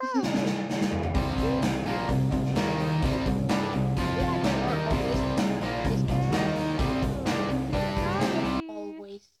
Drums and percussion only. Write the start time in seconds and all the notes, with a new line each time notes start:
0.23 snare
0.35 snare
0.46 snare
0.70 snare
0.81 snare
0.92 mid tom
1.03 mid tom
1.15 kick, open hi-hat
1.38 kick, open hi-hat
1.62 snare, open hi-hat
1.86 open hi-hat
2.09 kick, open hi-hat
2.32 kick, open hi-hat
2.45 snare
2.55 snare, open hi-hat
2.69 snare
2.79 open hi-hat
3.02 kick, open hi-hat
3.26 kick, open hi-hat
3.49 snare, open hi-hat
3.73 open hi-hat
3.96 kick, open hi-hat
4.19 kick, open hi-hat
4.43 snare, open hi-hat
4.67 open hi-hat
4.90 kick, open hi-hat
5.14 kick, open hi-hat
5.37 snare, open hi-hat
5.61 open hi-hat
5.84 kick, open hi-hat
6.08 kick, open hi-hat
6.20 snare
6.32 snare, open hi-hat
6.45 snare
6.55 open hi-hat
6.79 kick, open hi-hat
7.02 kick, open hi-hat
7.26 snare, open hi-hat
7.50 open hi-hat
7.73 kick, open hi-hat
7.97 kick, open hi-hat
8.09 snare
8.21 snare, open hi-hat
8.44 open hi-hat